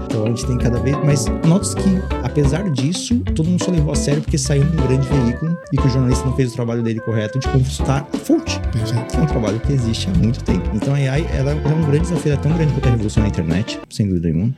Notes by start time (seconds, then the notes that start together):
Already playing: B2 G3 C#4 F#4 A4
0.10 G4, snare, closed hi-hat
0.26 C#4
0.43 C#2 A4, muted clean electric guitar stroke, closed hi-hat
0.60 A3 C#5, kick
0.76 E2, muted clean electric guitar stroke, closed hi-hat
0.93 G3 C#4 F#4 C#5
1.09 A2 G3 A4, closed hi-hat
1.26 G3 A3 C#4 F#4 C#5, kick
1.43 snare, closed hi-hat
1.61 G2
1.77 C2 G3 C#4 F#4 B4 C5, open hi-hat
1.94 C#2
2.10 D2 F#3 C4 D4 E4 A4 B4, kick, closed hi-hat
2.27 muted clean electric guitar stroke, snare
2.43 D2 F#3 C4 E4 B4, kick, closed hi-hat
2.77 snare, closed hi-hat
2.95 C4
3.11 F#2, muted clean electric guitar stroke, closed hi-hat
3.27 A3, kick
3.44 A2, closed hi-hat
3.61 F#3 C4 D4 E4 B4
3.77 D3, muted clean electric guitar stroke, kick, closed hi-hat
3.94 F#3 A3 C4 E4 B4, kick
4.11 A3, snare, closed hi-hat
4.28 C3, kick
4.44 C2 D5, muted clean electric guitar stroke, open hi-hat
4.62 C#2 F#3, snare
4.78 D2 F#3 B3 C4 E4 A4 B4, kick, snare, crash
4.97 E5
5.10 D2 F#3 C4 E4 A4 B4 D5, kick, snare
5.47 C5
5.64 D5
5.77 D2 F#3 C4 E4 A4 C5, kick, snare
5.97 A4
6.09 D2 F#3 C4 E4 A4 C5, kick, snare, crash
6.14 F#4
6.31 E4
6.64 F#4
6.80 A4
6.98 C5
7.44 D2 D3 A3 E4 F#4 C5 D5 F#5, kick, crash
7.63 snare
7.79 D2 F#3 C4 D4 E4 F#4 A4, kick, closed hi-hat
7.97 E4 F#4
8.13 D3 A3, snare, closed hi-hat
8.30 E4
8.46 F#2 C4 D4 E4 F#4, closed hi-hat
8.62 E4 F#4, kick
8.79 A2 D3 A3 E4, closed hi-hat
8.97 F#3 C4 E4 A4
9.13 D3 C4 E4 F#4, kick, closed hi-hat
9.30 F#3 C4 E4 F#4 A4, kick
9.47 E4 F#4, snare, closed hi-hat
9.64 C3 D3 A3, kick
9.80 F1 C4 E4 F#4, open hi-hat
9.97 F#1, snare
10.14 G1 G2 D3 F4 A4 B4 G5, kick, closed hi-hat
10.31 snare
10.48 G1 F3 B3 D4 F4 A4, kick, closed hi-hat
10.65 F4 A4, kick
10.81 G2 D3, snare, closed hi-hat
11.15 B1 B3 F4 A4, closed hi-hat
11.32 F4 A4, kick
11.49 D2 G2 D3, closed hi-hat
11.65 F3 B3 D4 B4
11.82 G2 B3 F4 A4, closed hi-hat
11.99 F3 B3 D4 F4 A4 B4, kick
12.15 G2 D3, snare, closed hi-hat
12.32 F2 B3 F4 A4
12.49 A#1 F3 B3 D4 F4 A4, open hi-hat
12.65 B1, snare
12.83 C2 C3 G3 C4 E4 G4 A#4 D5 A5, kick, closed hi-hat
13.00 muted clean electric guitar stroke, snare
13.16 C2 E3 A#3 D4 E4 A4, kick, closed hi-hat
13.34 E4 A4
13.50 C3 G3, snare, closed hi-hat
13.67 D4 E4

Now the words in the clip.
Então a gente tem cada vez. Mas note que, apesar disso, todo mundo só levou a sério porque saiu num grande veículo e que o jornalista não fez o trabalho dele correto de consultar a fonte. Perfeito. Que é um trabalho que existe há muito tempo. Então a AI ela, ela é um grande desafio, ela é tão grande quanto a revolução na internet, sem dúvida nenhuma.